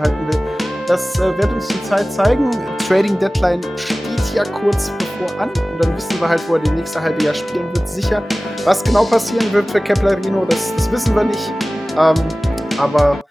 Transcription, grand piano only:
X:1
M:4/4
L:1/16
Q:1/4=109
K:Am
V:1 name="Grand piano"
[A,DFc]2 z [A,DFc]6 z [A,DFc]2 z [A,DFc] [A,DFc]2 | [A,DFc]2 z [A,DFc]6 z [A,DFc]2 z [A,DFc] [G,DEB]2- | [G,DEB]2 z [G,DEB]6 z [G,DEB]2 z [G,DEd] [G,DEB]2 | [G,DEB]2 z [G,DEB]6 z [G,DEB]2 z [G,DEB] [G,DEB]2 |
[G,CEA]2 z [G,CEA]2 z [G,CEA]3 z [G,CEA]4 z [G,CEA] | [G,CEG]2 z [G,CEA]2 z [G,CEA]3 z [G,CE_A=A]4 z [G,CEA] |]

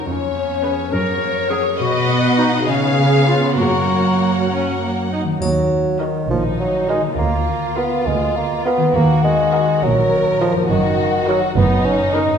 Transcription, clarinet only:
X:1
M:6/8
L:1/8
Q:3/8=68
K:F#
V:1 name="Clarinet"
C3 A2 G | F2 D C2 E | F3 z3 | [K:Ebm] z6 |
z6 | z6 | z6 |]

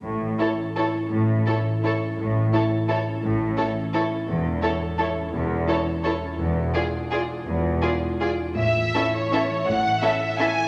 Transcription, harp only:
X:1
M:3/4
L:1/8
Q:1/4=168
K:A
V:1 name="Harp"
A,, E, C A E C | A,, E, C A E C | A,, E, C A E C | A,, E, C A E C |
E,, E, C A E C | E,, E, C A E C | E,, B,, D G =F D | E,, B,, D G =F D |
A,, E, E A2 E, | A,, C E A2 E, |]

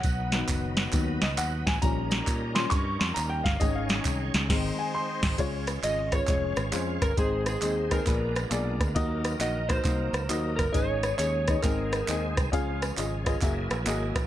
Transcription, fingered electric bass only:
X:1
M:4/4
L:1/8
Q:"Swing" 1/4=135
K:Db
V:1 name="Fingered electric bass" clef=bass
_C,,2 G,,,2 E,, D,, E,, =A,,, | B,,,2 B,,2 =G,, F,, E,, =G,,, | A,,,2 C,, D,, A,,, z2 A,,, | D,,2 A,,,2 F,,, A,,, F,, =G,,, |
A,,,2 E,,2 B,,,2 _C,, =D,, | E,,2 B,,,2 C,, D,, E,, =G,,, | A,,,2 E,,2 A,,,2 E,, C,, | D,,2 A,,,2 G,,, B,,, A,,, B,,, |]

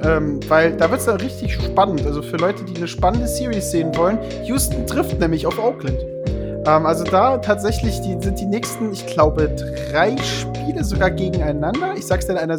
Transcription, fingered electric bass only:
X:1
M:4/4
L:1/16
Q:"Swing 16ths" 1/4=77
K:Gphr
V:1 name="Fingered electric bass" clef=bass
A,,,4 ^F,,,3 =A,,, B,,,2 z4 z =B,,, | C,,3 z B,,,3 B,,, E,,2 C,,2 z4 | A,,,4 ^F,,,3 =A,,, B,,,2 z4 z =B,,, | C,,3 z B,,,3 B,,, E,,2 C,,2 z4 |]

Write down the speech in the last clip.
ähm, weil da wird es dann richtig spannend. Also für Leute, die eine spannende Series sehen wollen, Houston trifft nämlich auf Oakland. Ähm, also da tatsächlich die, sind die nächsten, ich glaube, drei Spiele sogar gegeneinander. Ich sag's dir in einer